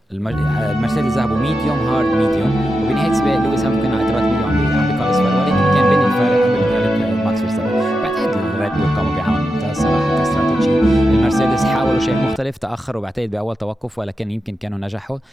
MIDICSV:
0, 0, Header, 1, 7, 480
1, 0, Start_track
1, 0, Key_signature, 2, "major"
1, 0, Tempo, 519481
1, 293, Time_signature, 4, 2, 24, 8
1, 5569, Tempo, 538117
1, 8449, Tempo, 516796
1, 11331, End_track
2, 0, Start_track
2, 0, Title_t, "Violin section"
2, 0, Program_c, 0, 48
2, 289, Note_on_c, 0, 78, 37
2, 1223, Note_off_c, 0, 78, 0
2, 1255, Note_on_c, 0, 79, 32
2, 4099, Note_off_c, 0, 79, 0
2, 4137, Note_on_c, 0, 78, 48
2, 4578, Note_off_c, 0, 78, 0
2, 4618, Note_on_c, 0, 78, 49
2, 5080, Note_off_c, 0, 78, 0
2, 5091, Note_on_c, 0, 79, 43
2, 5563, Note_off_c, 0, 79, 0
2, 5574, Note_on_c, 0, 79, 45
2, 5802, Note_off_c, 0, 79, 0
2, 5816, Note_on_c, 0, 78, 38
2, 6050, Note_off_c, 0, 78, 0
2, 6051, Note_on_c, 0, 76, 41
2, 6521, Note_off_c, 0, 76, 0
2, 6532, Note_on_c, 0, 76, 35
2, 7767, Note_off_c, 0, 76, 0
2, 7973, Note_on_c, 0, 78, 40
2, 8196, Note_off_c, 0, 78, 0
2, 8207, Note_on_c, 0, 78, 31
2, 8423, Note_off_c, 0, 78, 0
2, 8433, Note_on_c, 0, 78, 35
2, 8675, Note_off_c, 0, 78, 0
2, 8686, Note_on_c, 0, 78, 34
2, 8924, Note_on_c, 0, 79, 35
2, 8926, Note_off_c, 0, 78, 0
2, 9167, Note_off_c, 0, 79, 0
2, 9185, Note_on_c, 0, 79, 32
2, 9407, Note_off_c, 0, 79, 0
2, 9418, Note_on_c, 0, 79, 34
2, 9655, Note_off_c, 0, 79, 0
2, 9665, Note_on_c, 0, 79, 36
2, 9895, Note_off_c, 0, 79, 0
2, 9906, Note_on_c, 0, 79, 44
2, 10130, Note_off_c, 0, 79, 0
2, 10141, Note_on_c, 0, 79, 37
2, 10363, Note_off_c, 0, 79, 0
2, 10374, Note_on_c, 0, 79, 39
2, 10595, Note_off_c, 0, 79, 0
2, 10606, Note_on_c, 0, 79, 38
2, 10832, Note_off_c, 0, 79, 0
2, 10843, Note_on_c, 0, 79, 36
2, 11074, Note_off_c, 0, 79, 0
2, 11085, Note_on_c, 0, 79, 39
2, 11312, Note_off_c, 0, 79, 0
2, 11331, End_track
3, 0, Start_track
3, 0, Title_t, "Cor anglais"
3, 0, Program_c, 1, 69
3, 295, Note_on_c, 1, 66, 47
3, 782, Note_on_c, 1, 74, 54
3, 796, Note_off_c, 1, 66, 0
3, 1251, Note_on_c, 1, 73, 56
3, 1265, Note_off_c, 1, 74, 0
3, 1970, Note_on_c, 1, 71, 46
3, 1983, Note_off_c, 1, 73, 0
3, 2219, Note_off_c, 1, 71, 0
3, 2223, Note_on_c, 1, 69, 51
3, 2698, Note_on_c, 1, 67, 52
3, 2712, Note_off_c, 1, 69, 0
3, 3173, Note_off_c, 1, 67, 0
3, 3179, Note_on_c, 1, 69, 67
3, 4118, Note_off_c, 1, 69, 0
3, 4125, Note_on_c, 1, 78, 64
3, 4595, Note_off_c, 1, 78, 0
3, 4605, Note_on_c, 1, 74, 69
3, 5074, Note_off_c, 1, 74, 0
3, 5085, Note_on_c, 1, 73, 73
3, 5556, Note_off_c, 1, 73, 0
3, 5573, Note_on_c, 1, 71, 65
3, 6037, Note_off_c, 1, 71, 0
3, 6048, Note_on_c, 1, 71, 60
3, 6356, Note_off_c, 1, 71, 0
3, 6526, Note_on_c, 1, 69, 44
3, 7017, Note_on_c, 1, 71, 52
3, 7031, Note_off_c, 1, 69, 0
3, 7153, Note_on_c, 1, 73, 45
3, 7166, Note_off_c, 1, 71, 0
3, 7259, Note_on_c, 1, 74, 45
3, 7273, Note_off_c, 1, 73, 0
3, 7377, Note_on_c, 1, 73, 39
3, 7390, Note_off_c, 1, 74, 0
3, 7487, Note_on_c, 1, 71, 45
3, 7501, Note_off_c, 1, 73, 0
3, 7619, Note_on_c, 1, 69, 35
3, 7632, Note_off_c, 1, 71, 0
3, 7711, Note_on_c, 1, 66, 40
3, 7724, Note_off_c, 1, 69, 0
3, 7856, Note_on_c, 1, 67, 41
3, 7869, Note_off_c, 1, 66, 0
3, 7961, Note_off_c, 1, 67, 0
3, 7966, Note_on_c, 1, 66, 49
3, 8434, Note_off_c, 1, 66, 0
3, 8443, Note_on_c, 1, 74, 56
3, 8937, Note_on_c, 1, 73, 58
3, 8951, Note_off_c, 1, 74, 0
3, 9648, Note_on_c, 1, 71, 50
3, 9662, Note_off_c, 1, 73, 0
3, 9880, Note_off_c, 1, 71, 0
3, 9886, Note_on_c, 1, 69, 52
3, 10372, Note_on_c, 1, 67, 61
3, 10386, Note_off_c, 1, 69, 0
3, 10848, Note_off_c, 1, 67, 0
3, 10852, Note_on_c, 1, 69, 72
3, 11331, Note_off_c, 1, 69, 0
3, 11331, End_track
4, 0, Start_track
4, 0, Title_t, "Viola section"
4, 0, Program_c, 2, 48
4, 298, Note_on_c, 2, 57, 30
4, 300, Note_on_c, 2, 66, 36
4, 1227, Note_off_c, 2, 57, 0
4, 1229, Note_off_c, 2, 66, 0
4, 1258, Note_on_c, 2, 64, 38
4, 1260, Note_on_c, 2, 59, 35
4, 2188, Note_off_c, 2, 59, 0
4, 2220, Note_on_c, 2, 57, 36
4, 4100, Note_off_c, 2, 57, 0
4, 4101, Note_off_c, 2, 64, 0
4, 4143, Note_on_c, 2, 62, 43
4, 4146, Note_on_c, 2, 57, 44
4, 4581, Note_off_c, 2, 62, 0
4, 4583, Note_off_c, 2, 57, 0
4, 4611, Note_on_c, 2, 57, 51
4, 4611, Note_on_c, 2, 62, 48
4, 5077, Note_off_c, 2, 57, 0
4, 5077, Note_off_c, 2, 62, 0
4, 5089, Note_on_c, 2, 59, 47
4, 5089, Note_on_c, 2, 62, 50
4, 5551, Note_off_c, 2, 59, 0
4, 5553, Note_off_c, 2, 62, 0
4, 5562, Note_on_c, 2, 59, 48
4, 5564, Note_on_c, 2, 62, 45
4, 6031, Note_off_c, 2, 59, 0
4, 6032, Note_off_c, 2, 62, 0
4, 6041, Note_on_c, 2, 61, 41
4, 6041, Note_on_c, 2, 69, 38
4, 6520, Note_off_c, 2, 61, 0
4, 6530, Note_off_c, 2, 69, 0
4, 6536, Note_on_c, 2, 57, 38
4, 6984, Note_off_c, 2, 57, 0
4, 7018, Note_on_c, 2, 66, 53
4, 7485, Note_off_c, 2, 66, 0
4, 7495, Note_on_c, 2, 64, 38
4, 7973, Note_on_c, 2, 62, 35
4, 7974, Note_off_c, 2, 64, 0
4, 7975, Note_on_c, 2, 69, 33
4, 8206, Note_off_c, 2, 62, 0
4, 8207, Note_off_c, 2, 69, 0
4, 8219, Note_on_c, 2, 69, 32
4, 8221, Note_on_c, 2, 62, 32
4, 8436, Note_off_c, 2, 69, 0
4, 8440, Note_off_c, 2, 62, 0
4, 8447, Note_on_c, 2, 69, 31
4, 8451, Note_on_c, 2, 62, 34
4, 8685, Note_off_c, 2, 69, 0
4, 8687, Note_off_c, 2, 62, 0
4, 8697, Note_on_c, 2, 69, 30
4, 8698, Note_on_c, 2, 62, 32
4, 8932, Note_off_c, 2, 62, 0
4, 8932, Note_off_c, 2, 69, 0
4, 8939, Note_on_c, 2, 59, 39
4, 8940, Note_on_c, 2, 64, 38
4, 9174, Note_off_c, 2, 59, 0
4, 9175, Note_off_c, 2, 64, 0
4, 9187, Note_on_c, 2, 64, 37
4, 9190, Note_on_c, 2, 59, 37
4, 9417, Note_off_c, 2, 59, 0
4, 9419, Note_off_c, 2, 64, 0
4, 9428, Note_on_c, 2, 59, 39
4, 9431, Note_on_c, 2, 64, 39
4, 9650, Note_off_c, 2, 64, 0
4, 9654, Note_off_c, 2, 59, 0
4, 9661, Note_on_c, 2, 64, 35
4, 9665, Note_on_c, 2, 59, 34
4, 9893, Note_off_c, 2, 64, 0
4, 9898, Note_off_c, 2, 59, 0
4, 9903, Note_on_c, 2, 57, 36
4, 9904, Note_on_c, 2, 64, 39
4, 10133, Note_off_c, 2, 57, 0
4, 10133, Note_off_c, 2, 64, 0
4, 10144, Note_on_c, 2, 57, 39
4, 10144, Note_on_c, 2, 64, 35
4, 10368, Note_off_c, 2, 57, 0
4, 10369, Note_off_c, 2, 64, 0
4, 10379, Note_on_c, 2, 57, 38
4, 10380, Note_on_c, 2, 64, 41
4, 10606, Note_off_c, 2, 57, 0
4, 10606, Note_off_c, 2, 64, 0
4, 10617, Note_on_c, 2, 57, 40
4, 10618, Note_on_c, 2, 64, 35
4, 10843, Note_off_c, 2, 57, 0
4, 10843, Note_off_c, 2, 64, 0
4, 10854, Note_on_c, 2, 57, 47
4, 10855, Note_on_c, 2, 64, 48
4, 11080, Note_off_c, 2, 57, 0
4, 11081, Note_off_c, 2, 64, 0
4, 11091, Note_on_c, 2, 57, 43
4, 11093, Note_on_c, 2, 64, 43
4, 11319, Note_off_c, 2, 57, 0
4, 11324, Note_off_c, 2, 64, 0
4, 11331, End_track
5, 0, Start_track
5, 0, Title_t, "Violin section"
5, 0, Program_c, 3, 48
5, 1259, Note_on_c, 3, 69, 42
5, 1709, Note_off_c, 3, 69, 0
5, 1744, Note_on_c, 3, 67, 37
5, 2209, Note_on_c, 3, 66, 40
5, 2227, Note_off_c, 3, 67, 0
5, 2694, Note_on_c, 3, 64, 45
5, 2697, Note_off_c, 3, 66, 0
5, 2939, Note_off_c, 3, 64, 0
5, 2953, Note_on_c, 3, 62, 38
5, 3027, Note_off_c, 3, 62, 0
5, 3176, Note_on_c, 3, 61, 46
5, 3645, Note_on_c, 3, 64, 50
5, 3650, Note_off_c, 3, 61, 0
5, 4129, Note_on_c, 3, 62, 53
5, 4130, Note_off_c, 3, 64, 0
5, 4361, Note_on_c, 3, 61, 51
5, 4366, Note_off_c, 3, 62, 0
5, 4605, Note_off_c, 3, 61, 0
5, 4606, Note_on_c, 3, 59, 48
5, 4839, Note_on_c, 3, 57, 44
5, 4841, Note_off_c, 3, 59, 0
5, 5082, Note_off_c, 3, 57, 0
5, 5083, Note_on_c, 3, 59, 47
5, 6041, Note_off_c, 3, 59, 0
5, 6052, Note_on_c, 3, 61, 42
5, 7704, Note_off_c, 3, 61, 0
5, 8932, Note_on_c, 3, 66, 48
5, 9384, Note_off_c, 3, 66, 0
5, 9415, Note_on_c, 3, 64, 38
5, 9658, Note_off_c, 3, 64, 0
5, 9659, Note_on_c, 3, 62, 42
5, 9894, Note_on_c, 3, 64, 46
5, 9899, Note_off_c, 3, 62, 0
5, 10130, Note_off_c, 3, 64, 0
5, 10138, Note_on_c, 3, 61, 42
5, 10376, Note_off_c, 3, 61, 0
5, 10379, Note_on_c, 3, 59, 43
5, 10842, Note_off_c, 3, 59, 0
5, 10842, Note_on_c, 3, 57, 38
5, 10916, Note_off_c, 3, 57, 0
5, 11087, Note_on_c, 3, 61, 45
5, 11162, Note_off_c, 3, 61, 0
5, 11331, End_track
6, 0, Start_track
6, 0, Title_t, "Cello section"
6, 0, Program_c, 4, 48
6, 302, Note_on_c, 4, 38, 35
6, 2194, Note_off_c, 4, 38, 0
6, 2234, Note_on_c, 4, 37, 36
6, 4107, Note_off_c, 4, 37, 0
6, 4153, Note_on_c, 4, 38, 43
6, 4586, Note_off_c, 4, 38, 0
6, 4624, Note_on_c, 4, 42, 50
6, 5083, Note_off_c, 4, 42, 0
6, 5099, Note_on_c, 4, 43, 48
6, 5573, Note_off_c, 4, 43, 0
6, 5580, Note_on_c, 4, 47, 44
6, 6050, Note_off_c, 4, 47, 0
6, 6063, Note_on_c, 4, 45, 36
6, 7766, Note_off_c, 4, 45, 0
6, 7981, Note_on_c, 4, 38, 34
6, 8053, Note_off_c, 4, 38, 0
6, 8223, Note_on_c, 4, 38, 36
6, 8294, Note_off_c, 4, 38, 0
6, 8451, Note_on_c, 4, 38, 38
6, 8525, Note_off_c, 4, 38, 0
6, 8691, Note_on_c, 4, 38, 41
6, 8766, Note_off_c, 4, 38, 0
6, 8936, Note_on_c, 4, 38, 40
6, 9010, Note_off_c, 4, 38, 0
6, 9177, Note_on_c, 4, 38, 35
6, 9252, Note_off_c, 4, 38, 0
6, 9421, Note_on_c, 4, 38, 40
6, 9496, Note_off_c, 4, 38, 0
6, 9659, Note_on_c, 4, 38, 35
6, 9734, Note_off_c, 4, 38, 0
6, 9899, Note_on_c, 4, 37, 43
6, 9974, Note_off_c, 4, 37, 0
6, 10134, Note_on_c, 4, 37, 43
6, 10208, Note_off_c, 4, 37, 0
6, 10371, Note_on_c, 4, 37, 42
6, 10446, Note_off_c, 4, 37, 0
6, 10612, Note_on_c, 4, 37, 49
6, 10686, Note_off_c, 4, 37, 0
6, 10849, Note_on_c, 4, 37, 43
6, 10923, Note_off_c, 4, 37, 0
6, 11088, Note_on_c, 4, 37, 47
6, 11162, Note_off_c, 4, 37, 0
6, 11331, End_track
7, 0, Start_track
7, 0, Title_t, "Double bass section"
7, 0, Program_c, 5, 48
7, 288, Note_on_c, 5, 38, 35
7, 742, Note_off_c, 5, 38, 0
7, 2228, Note_on_c, 5, 37, 35
7, 2673, Note_off_c, 5, 37, 0
7, 4140, Note_on_c, 5, 38, 48
7, 4579, Note_off_c, 5, 38, 0
7, 5091, Note_on_c, 5, 31, 45
7, 5536, Note_off_c, 5, 31, 0
7, 6046, Note_on_c, 5, 33, 39
7, 6498, Note_off_c, 5, 33, 0
7, 7976, Note_on_c, 5, 38, 39
7, 8196, Note_off_c, 5, 38, 0
7, 8922, Note_on_c, 5, 38, 39
7, 9153, Note_off_c, 5, 38, 0
7, 9893, Note_on_c, 5, 37, 43
7, 10118, Note_off_c, 5, 37, 0
7, 11331, End_track
0, 0, End_of_file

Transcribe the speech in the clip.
المرسيدس ذهبوا medium hard medium وبنهاية السباق لويس هاملتون كان على اطارات medium عم بي عم بيقلص فرق ولكن كان بين الفارق قبل ذلك آه، ماكس فيرستابن بعتقد الريد بول قاموا بعمل ممتاز صراحة كاستراتيجي. المرسيدس حاولوا شيء مختلف تأخروا بعتقد بأول توقف ولكن يمكن كانوا نجحوا.